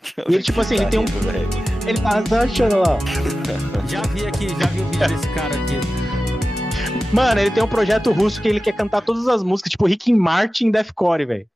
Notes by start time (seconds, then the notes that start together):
0.48 F#1 F#3 A3 F#4 G#4, kick, closed hi-hat
0.63 F#3, closed hi-hat
0.77 F#1 F#3, closed hi-hat
0.92 F#3, closed hi-hat
1.07 F#1 C#4, snare, closed hi-hat
1.22 A3, closed hi-hat
1.37 F#1 F#3
1.52 F#4, closed hi-hat
1.66 F#2 F#3, kick, closed hi-hat
1.81 F#3, closed hi-hat
1.96 F#2 F#3, kick, closed hi-hat
2.11 F#3, closed hi-hat
2.26 F#1 C#4, snare, closed hi-hat
2.41 A3, closed hi-hat
2.56 F#1 F#3 A3 F#4 G#4, closed hi-hat
2.70 F#4, closed hi-hat
2.85 C#2 C#3 E3 C#4 E4 G#4, kick, closed hi-hat
3.00 C#3, closed hi-hat
3.15 C#2 C#3, closed hi-hat
3.30 C#3, closed hi-hat
3.45 C#2 G#3, snare, closed hi-hat
3.59 E3, closed hi-hat
3.75 G#1 C#3, kick
3.89 C#4, closed hi-hat
4.04 G#1 C#3, kick, closed hi-hat
4.19 C#3, closed hi-hat
4.34 G#1 C#3, kick, closed hi-hat
4.49 C#3, closed hi-hat
4.63 G#1 G#3, snare, closed hi-hat
4.78 E3, closed hi-hat
4.93 G#1 C#3 C#4 E4 G#4, closed hi-hat
5.08 C#4, closed hi-hat
5.23 B1 B2 D3 F#3 B3 D4 F#4 B4 B5, kick, closed hi-hat
5.38 B3, closed hi-hat
5.53 B1 B3, closed hi-hat
5.68 B3, closed hi-hat
5.82 B1 F#4, snare, closed hi-hat
5.97 D4, closed hi-hat
6.12 B1 B3
6.27 B4, closed hi-hat
6.42 F#1 B3 A4 A5, kick, closed hi-hat
6.57 B3, closed hi-hat
6.71 F#1 B3, kick, closed hi-hat
6.86 B3, closed hi-hat
7.01 B1 F#4, snare, closed hi-hat
7.16 D4, closed hi-hat
7.31 B1 G#2 B3 D4 F#4 G#4 G#5, closed hi-hat
7.45 B4, closed hi-hat
7.60 G#1 G#2 D#3 G#3 B3 D#4 G#4, kick, closed hi-hat
7.75 G#3, closed hi-hat
7.90 G#1 G#3, closed hi-hat
8.05 G#3, closed hi-hat
8.20 G#1 D4, snare, closed hi-hat
8.35 B3, closed hi-hat
8.50 G#2 G#3, kick, closed hi-hat
8.64 G#4, closed hi-hat
8.79 G#2 G#3, kick, closed hi-hat
8.94 G#3, closed hi-hat
9.09 D#1 G#3, kick, closed hi-hat
9.24 G#3, closed hi-hat
9.39 G#2 D4, snare, closed hi-hat
9.54 B3, closed hi-hat
9.68 G#1 G#2 G#3 B3 D#4 G#4, closed hi-hat
9.83 G#4, closed hi-hat